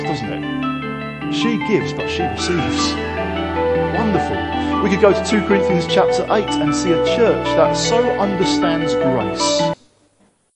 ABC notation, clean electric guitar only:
X:1
M:5/4
L:1/8
Q:1/4=154
K:Em
V:1 name="Clean electric guitar"
e G d e c e G g c A | e G d e B e G f B A | e G d e B e G f B A | f A e f d f A a d B |
f A e f d f A a d B |]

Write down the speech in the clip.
doesn't it? She gives, but she receives. Wonderful. We could go to 2 Corinthians chapter 8 and see a church that so understands grace